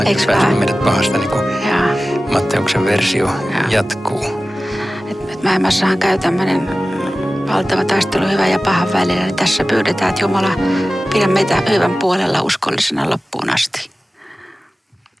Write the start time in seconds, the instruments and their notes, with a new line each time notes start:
Already playing: tuba C2, trombone section G#3
0.15 french horn section G#3 D#4 F#4, euphonium A#3, woodwind section F#4, cornet A#4, flute section A#5
0.31 tuba C2, euphonium G#3, woodwind section D#4, trombone section F4, cornet G#4, flute section G#5, concert bass drum, snare
0.47 french horn section G#3 D#4 F#4, snare
0.63 french horn section G#3 D#4 F#4, euphonium C4, woodwind section G#4, cornet C5, flute section C6, snare
0.79 tuba C2, euphonium C4, trombone section D#4, woodwind section G#4, cornet C5, flute section C6, concert bass drum, snare
0.97 french horn section G#3 D#4 F#4
1.12 french horn section G#3 D#4 F#4, euphonium C#4, woodwind section A#4, cornet C#5, flute section C#6
1.28 tuba C2, euphonium D#4, woodwind section C5, cornet D#5, flute section D#6, concert bass drum, snare
1.46 french horn section G#3 D#4 F#4
1.61 euphonium G#3, french horn section G#3 D#4 F#4, woodwind section F4, cornet G#4, flute section G#5
1.78 tuba C#2, trombone section F4, concert bass drum, snare, crash
1.94 french horn section G#3 C#4 F4
2.09 french horn section G#3 C#4 F4, euphonium A#3, woodwind section F#4, cornet A#4, flute section A#5
2.26 tuba G#1, euphonium G#3, trombone section C#4, woodwind section F4, cornet G#4, flute section G#5, concert bass drum, snare
2.43 french horn section G#3 C#4 F4, snare
2.59 french horn section G#3 C#4 F4, euphonium A#3, woodwind section F#4, cornet A#4, flute section A#5, snare
2.75 tuba F#2, euphonium A#3, trombone section C#4, woodwind section F#4, cornet A#4, flute section A#5, concert bass drum, snare
2.92 french horn section F#3 C#4 F#4
3.07 french horn section F#3 C#4 F#4, euphonium F#3, woodwind section D#4, cornet F#4, flute section F#5
3.24 tuba C#2, euphonium C#4, woodwind section A#4, cornet C#5, flute section C#6, concert bass drum, snare
3.40 french horn section F#3 C#4 F#4, euphonium C4, woodwind section G#4, cornet C5, flute section C6
3.57 french horn section F#3 C#4 F#4, euphonium A#3, woodwind section F#4, cornet A#4, flute section A#5
3.73 tuba G#2, euphonium G#3, trombone section F4, woodwind section F4, cornet G#4, flute section G#5, concert bass drum, snare, crash
3.89 french horn section F3 C#4
4.05 french horn section F3 C#4
4.22 tuba G#2, trombone section D#4, concert bass drum, snare
4.38 french horn section F3 C#4, trombone section C#4, snare
4.54 french horn section F3 C#4, snare
4.71 tuba G#2, trombone section D#4, concert bass drum, snare
4.87 french horn section D#3 C4 D#4, trombone section D#4
5.04 french horn section D#3 C4 D#4
5.19 tuba D#2, trombone section F4, concert bass drum, snare
5.35 french horn section D#3 C4 D#4, trombone section F#4
5.52 french horn section D#3 C4 D#4, euphonium F#3, woodwind section A#3, cornet F#4, flute section F#5
5.69 tuba F#2, concert bass drum, snare, crash
5.84 french horn section A#3 C#4 F#4
6.01 euphonium G#3, french horn section A#3 C#4 F#4, woodwind section C4, cornet G#4, flute section G#5
6.17 tuba C#2, euphonium F#3, woodwind section A#3, trombone section D#4, cornet F#4, flute section F#5, concert bass drum, snare
6.33 french horn section A#3 C#4 F#4, snare
6.49 euphonium A#3, french horn section A#3 C#4 F#4, woodwind section C#4, cornet A#4, flute section A#5, snare
6.66 tuba F#2, euphonium A#3, woodwind section C#4, cornet A#4, flute section A#5, concert bass drum, snare
6.82 french horn section A#3 C#4 F#4
6.98 french horn section A#3 C#4 F#4, euphonium C4, woodwind section D#4, cornet C5, flute section C6
7.15 tuba C#2, trombone section C#4, euphonium C#4, woodwind section F#4, cornet C#5, flute section C#6, concert bass drum, snare
7.31 french horn section A#3 C#4 F#4
7.47 french horn section A#3 C#4 F#4, euphonium A#3, woodwind section C#4, cornet A#4, flute section A#5
7.64 tuba G#2, euphonium G#3, woodwind section C4, trombone section F4, cornet G#4, flute section G#5, concert bass drum, snare, crash
7.80 french horn section G#3 C4 D#4
7.87 euphonium A#3, woodwind section C#4, cornet A#4, flute section A#5
7.95 french horn section G#3 C4 D#4, euphonium C4, woodwind section D#4, cornet C5, flute section C6
8.11 tuba D#2, trombone section D#4, euphonium D#4, woodwind section G#4, cornet D#5, flute section D#6, concert bass drum, snare
8.29 french horn section G#3 C4 D#4, snare
8.44 french horn section G#3 C4 D#4, snare
8.61 tuba G#2, trombone section C4, concert bass drum, snare
8.78 french horn section G#3 C4 D#4
8.94 french horn section G#3 C4 D#4
9.10 tuba D#2, concert bass drum, snare
9.27 french horn section G#3 C4 D#4
9.42 euphonium G#3, french horn section G#3 C4 D#4, woodwind section C4, cornet G#4, flute section G#5
9.59 tuba G#2, trombone section C#4, concert bass drum, snare, crash
9.75 french horn section F3 B3 C#4
9.91 french horn section F3 B3 C#4, euphonium A#3, woodwind section C#4, cornet A#4, flute section A#5
10.07 tuba G#2, euphonium G#3, woodwind section B3, trombone section F4, cornet G#4, flute section G#5, concert bass drum, snare
10.24 french horn section F3 B3 C#4, snare
10.40 french horn section F3 B3 C#4, euphonium B3, woodwind section D#4, cornet B4, flute section B5, snare
10.55 tuba F#2, euphonium A#3, woodwind section C#4, trombone section D#4, cornet A#4, flute section A#5, concert bass drum, snare
10.73 french horn section F#3 A#3 C#4
10.89 french horn section F#3 A#3 C#4, euphonium C4, woodwind section D#4, cornet C5, flute section C6
11.04 tuba C#2, trombone section C#4, euphonium C#4, woodwind section F#4, cornet C#5, flute section C#6, concert bass drum, snare
11.21 french horn section F#3 A#3 C#4
11.37 french horn section F#3 A#3 C#4, euphonium A#3, woodwind section C#4, cornet A#4, flute section A#5
11.54 tuba A#2, euphonium G3, woodwind section A#3, trombone section A#3, cornet G4, flute section G5, concert bass drum, snare, crash
11.70 french horn section D#3 G3 C#4
11.79 euphonium G#3, woodwind section C4, cornet G#4, flute section G#5
11.87 french horn section D#3 G3 C#4, euphonium A#3, woodwind section C#4, cornet A#4, flute section A#5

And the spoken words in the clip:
päästä meidät pahasta, niin kuin Jaa. Matteuksen versio Jaa. jatkuu. Et, et maailmassahan käy tämmöinen valtava taistelu hyvän ja pahan välillä, niin tässä pyydetään, että Jumala pidä meitä hyvän puolella uskollisena loppuun asti.